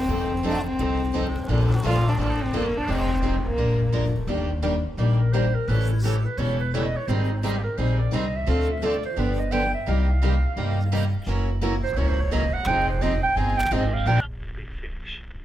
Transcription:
Already playing: violin C4
0.08 upright bass F2, steel-string acoustic guitar F3 C4 D#4 A4
0.43 steel-string acoustic guitar F3 C4 D#4 A4, violin D4
0.67 violin C4
0.78 upright bass C2, steel-string acoustic guitar F3 C4 D#4 A4
1.13 steel-string acoustic guitar F3 C4 D#4 A4
1.48 upright bass A#1, steel-string acoustic guitar D3 F3 A#3 D4 A4
1.83 upright bass A#1, steel-string acoustic guitar D3 F3 A#3 D4 A4, violin F4
2.08 violin D4
2.17 upright bass A1, steel-string acoustic guitar D3 F3 A#3 D4 A4
2.22 violin D4
2.43 violin C4
2.53 upright bass G1, steel-string acoustic guitar D3 F3 A#3 D4 A4, violin A#3
2.77 violin D4
2.88 upright bass F1, steel-string acoustic guitar F3 C4 D#4 G#4, violin C4
3.22 steel-string acoustic guitar F3 C4 D#4 G#4
3.48 violin A#3
3.58 upright bass A#1, steel-string acoustic guitar F3 G#3 D4 F4 A#4
3.92 steel-string acoustic guitar F3 G#3 D4 F4 A#4
4.27 upright bass D#2, steel-string acoustic guitar D#3 G3 A#3 D4 G4
4.63 steel-string acoustic guitar D#3 G3 A#3 D4 G4
4.97 upright bass A#1, steel-string acoustic guitar D#3 G3 A#3 D4 G4, clarinet G4
5.18 clarinet A#4
5.32 steel-string acoustic guitar D#3 G3 A#3 D4 G4, clarinet C5
5.55 clarinet A#4
5.68 upright bass A1, steel-string acoustic guitar C#3 E3 G3 A3 C#4 E4 G4 A4, clarinet B4
5.90 clarinet E4
6.02 steel-string acoustic guitar C#3 E3 G3 A3 C#4 E4 G4 A4, clarinet G4
6.25 clarinet B4
6.37 upright bass E1, steel-string acoustic guitar C#3 E3 G3 A3 C#4 E4 G4 A4, clarinet C#5
6.60 clarinet B4
6.74 steel-string acoustic guitar C#3 E3 G3 A3 C#4 E4 G4 A4, clarinet C#5
6.84 clarinet D#5
6.97 clarinet C#5
7.07 upright bass G#1, steel-string acoustic guitar D#3 G3 C4 D#4 G#4, clarinet C5
7.29 clarinet D#4
7.43 steel-string acoustic guitar D#3 G3 C4 D#4 G#4, clarinet G4
7.64 clarinet A#4
7.77 upright bass A#1, steel-string acoustic guitar D#3 G3 C4 D#4 G#4, clarinet C5
7.99 clarinet D5
8.11 upright bass C2, steel-string acoustic guitar D#3 G3 C4 D#4 G#4, clarinet D#5
8.36 clarinet E5
8.47 upright bass D2, steel-string acoustic guitar D3 A3 C4 F4 A4, clarinet F5
8.71 clarinet E5
8.82 steel-string acoustic guitar D3 A3 C4 F4 A4, clarinet D5
9.06 clarinet C5
9.17 upright bass G1, steel-string acoustic guitar D3 F3 B3 D4 G4, clarinet B4
9.39 clarinet D#5
9.52 steel-string acoustic guitar D3 F3 B3 D4 G4, clarinet G5
9.74 clarinet E5
9.87 upright bass C2, steel-string acoustic guitar C3 G3 A#3 D#4 G4, clarinet F5
10.23 steel-string acoustic guitar C3 G3 A#3 D#4 G4
10.56 upright bass G2, steel-string acoustic guitar C3 G3 A#3 D#4 G4
10.92 steel-string acoustic guitar C3 G3 A#3 D#4 G4
11.26 upright bass F#1, steel-string acoustic guitar C#3 E3 F#3 A#3 C#4 E4 F#4 A#4
11.61 steel-string acoustic guitar C#3 E3 F#3 A#3 C#4 E4 F#4 A#4
11.84 clarinet C5
11.96 upright bass C#2, steel-string acoustic guitar C#3 E3 F#3 A#3 C#4 E4 F#4 A#4, clarinet C#5
12.08 clarinet C5
12.20 clarinet C#5
12.31 steel-string acoustic guitar C#3 E3 F#3 A#3 C#4 E4 F#4 A#4, clarinet D#5
12.54 clarinet F#5
12.66 upright bass F1, steel-string acoustic guitar F3 C4 D#4 G#4, clarinet G5
12.89 clarinet C5
13.01 steel-string acoustic guitar F3 C4 D#4 G#4, clarinet D#5
13.23 clarinet G5
13.36 upright bass G1, steel-string acoustic guitar F3 C4 D#4 G#4, clarinet G#5
13.57 clarinet G5
13.71 upright bass G#1, steel-string acoustic guitar F3 C4 D#4 G#4, clarinet D#5
13.93 clarinet F5
14.05 upright bass A#1, steel-string acoustic guitar F3 G#3 D4 F4 A#4, clarinet G5

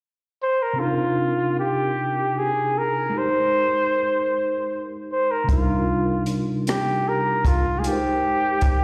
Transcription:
0.43 flugelhorn C5
0.63 flugelhorn A#4
0.73 tine electric piano C3 C4
0.78 tine electric piano D4 D#4, flugelhorn F4
0.83 tine electric piano F4 A#4
1.60 flugelhorn G4
2.38 flugelhorn G#4
2.78 flugelhorn A#4
3.10 tine electric piano G#3 D#4
3.16 tine electric piano G4 A#4, flugelhorn C5
3.22 tine electric piano C5
5.11 flugelhorn C5
5.31 flugelhorn A#4
5.44 tine electric piano C3 G3
5.49 tine electric piano D4 D#4, flugelhorn F4, kick, closed hi-hat
5.53 tine electric piano F4 A#4
6.26 closed hi-hat
6.67 flugelhorn G4, cross-stick, closed hi-hat
7.08 flugelhorn A#4
7.45 flugelhorn F4, kick, closed hi-hat
7.79 tine electric piano G#3, flugelhorn G#4
7.83 tine electric piano D#4 G5, flugelhorn G4, closed hi-hat
7.89 tine electric piano A#4 C5
8.61 kick, closed hi-hat

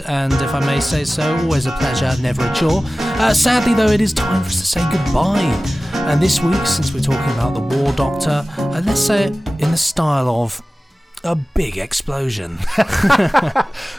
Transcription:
0.30 fingered electric bass D#2, clean electric guitar C#3 A#3 C#4 F#4, kick, closed hi-hat, claves, shekere
0.47 closed hi-hat, shekere
0.60 clean electric guitar D#3 A#3 F#4, snare, closed hi-hat, shekere
0.76 kick, snare, claves, shekere
0.90 fingered electric bass A#1, clean electric guitar C#3, kick, closed hi-hat, shekere
1.06 snare, closed hi-hat, shekere
1.20 clean electric guitar D#3 A#3 C#4 F#4, closed hi-hat, shekere
1.36 fingered electric bass D#2, closed hi-hat, claves, shekere
1.51 clean electric guitar C#3, closed hi-hat, shekere
1.65 clean electric guitar C#4 F#4, closed hi-hat, shekere
1.80 clean electric guitar C3 A#3 C#4 F#4, kick, snare, closed hi-hat, claves, shekere
1.96 fingered electric bass F#2, snare, closed hi-hat, shekere
2.10 clean electric guitar C#3, closed hi-hat, shekere
2.25 fingered electric bass C#2, closed hi-hat, shekere
2.39 clean electric guitar D#3 A#3 C#4 F#4, closed hi-hat, claves, shekere
2.55 snare, shekere
2.69 fingered electric bass D#2, clean electric guitar C#3, kick, closed hi-hat, claves, shekere
2.85 shekere
2.98 clean electric guitar D#3 A#3 F#4, snare, closed hi-hat, shekere
3.15 kick, snare, closed hi-hat, claves, shekere
3.28 fingered electric bass D#2, clean electric guitar C#3, kick, closed hi-hat, shekere
3.46 shekere
3.57 clean electric guitar D#3 A#3 C#4 F#4, open hi-hat, shekere
3.74 fingered electric bass D#2, closed hi-hat, claves, shekere
3.87 clean electric guitar C#3, closed hi-hat, shekere
4.04 closed hi-hat, shekere
4.16 clean electric guitar C3 A#3 C#4 F#4, kick, snare, closed hi-hat, claves, shekere
4.33 fingered electric bass F#2, snare, closed hi-hat, shekere
4.46 closed hi-hat, shekere
4.63 closed hi-hat, shekere
4.76 fingered electric bass A#1, clean electric guitar D#3 C#4 F#4, kick, closed hi-hat, claves, shekere
4.92 clean electric guitar C#4 F#4, snare, closed hi-hat, shekere
5.06 fingered electric bass D#2, clean electric guitar C#3, tine electric piano F#3 C#4 F4, kick, closed hi-hat, claves, shekere
5.22 closed hi-hat, high conga, shekere
5.34 clean electric guitar D#3 A#3 F#4, tine electric piano F#3 C#4 D#4, snare, closed hi-hat, shekere
5.51 kick, snare, high conga, claves, shekere
5.64 fingered electric bass A#1, clean electric guitar C#3, kick, closed hi-hat, shekere
5.81 snare, closed hi-hat, shekere
5.93 clean electric guitar D#3 A#3 C#4 F#4, tine electric piano F#3 C#4 F4, closed hi-hat, high conga, shekere
6.10 fingered electric bass D#2, closed hi-hat, claves, shekere
6.24 clean electric guitar C#3, closed hi-hat, high conga, shekere
6.38 clean electric guitar C#4 F#4, closed hi-hat, shekere
6.52 clean electric guitar C3 A#3 C#4 F#4, kick, snare, closed hi-hat, high conga, claves, shekere
6.68 fingered electric bass F#2, snare, closed hi-hat, shekere
6.82 clean electric guitar C#3, closed hi-hat, shekere
6.98 fingered electric bass C#2, closed hi-hat, high conga, shekere
7.10 clean electric guitar D#3 A#3 C#4 F#4, closed hi-hat, claves, shekere
7.27 snare, shekere
7.40 clean electric guitar C#3, tine electric piano F#3 C#4 F#4, kick, closed hi-hat
7.57 high conga
7.70 clean electric guitar D#3, snare, closed hi-hat
7.85 kick, snare, closed hi-hat
8.00 clean electric guitar C#3, tine electric piano F#3 C#4 F4, kick, closed hi-hat
8.29 clean electric guitar D#3, open hi-hat, high conga
8.45 closed hi-hat
8.57 clean electric guitar C#3, tine electric piano F#3 C#4 F4, closed hi-hat, high conga
8.74 closed hi-hat
8.87 clean electric guitar C3, tine electric piano F#3 C#4 G#4, kick, snare, closed hi-hat, high conga
9.04 closed hi-hat
9.17 clean electric guitar C#3, closed hi-hat, high conga
9.27 high conga
9.33 closed hi-hat
9.46 clean electric guitar D#3, kick, closed hi-hat, low conga
9.62 snare, closed hi-hat, low conga

